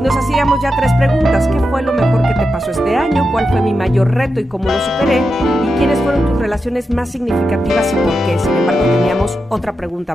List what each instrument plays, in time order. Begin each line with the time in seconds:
Already playing: upright piano A3 B3 F4
0.06 upright bass G#1, upright piano C6
0.33 upright piano A#5
0.44 upright bass A1, upright piano B5
0.72 upright piano A5
0.84 upright bass B1, upright piano F5
1.09 upright piano D#5
1.20 upright bass C2, upright piano B3 D4
1.25 upright piano E4 E5
1.49 upright piano G4
1.59 upright bass D2
1.63 upright piano B4
1.87 upright piano D5
1.98 upright bass B1, upright piano B3 D4 E4
2.02 upright piano E5
2.24 upright piano F5
2.36 upright bass C2, upright piano E5
2.60 upright piano D#5, muted upright bass stroke
2.74 upright bass D2, upright piano A3 D4 F4 D5
2.98 upright piano F5, muted upright bass stroke
3.12 upright bass F2, upright piano A5
3.24 upright bass D2
3.37 upright bass B1, upright piano F#5
3.48 upright bass G2, upright piano A3 B3 F4 G5
3.86 upright bass B2
4.25 upright bass C3
4.49 muted upright bass stroke
4.63 upright bass D#2
4.67 saxophone section C4 G4 B4 E5
5.01 upright bass E2, upright piano G3 B3 C4 D4 E4, saxophone section G3 B3 E4 C5
5.27 saxophone section G3 C4 E4 B4, muted upright bass stroke
5.40 upright bass D2, saxophone section F3 B3 D4 A4, upright piano G3 B3 C4 D4 E4
5.65 saxophone section E3 A#3 D4 G4
5.78 upright bass C2, upright piano G3 A#3 C4 D4 E4
6.15 upright bass A#1, upright piano G3 A#3 C4 D4 E4
6.41 muted upright bass stroke
6.53 upright bass D2
6.91 upright bass E2
7.15 muted upright bass stroke
7.29 upright bass F2, upright piano G3 A3 C4 D4 F4
7.66 upright bass D2, saxophone section C4 G4 A4 D5
7.92 upright piano G3 A3 C4 D4 F4, saxophone section A3 D4 G4 C5
8.04 upright bass G2, saxophone section G3 C4 E4 B4
8.32 saxophone section G3 C4 D4 A4
8.43 upright bass D3, upright piano G3 A3 C4 D4 F4, saxophone section A3 D4 G4 C5
8.68 saxophone section B3 F4 A4 D5
8.80 upright bass B2, upright piano F3 A3 B3 D4 F4
9.06 muted upright bass stroke
9.20 upright bass A2
9.56 upright bass E2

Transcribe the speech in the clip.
nos hacíamos ya tres preguntas. ¿Qué fue lo mejor que te pasó este año? ¿Cuál fue mi mayor reto y cómo lo superé? ¿Y quiénes fueron tus relaciones más significativas y por qué? Sin embargo, teníamos otra pregunta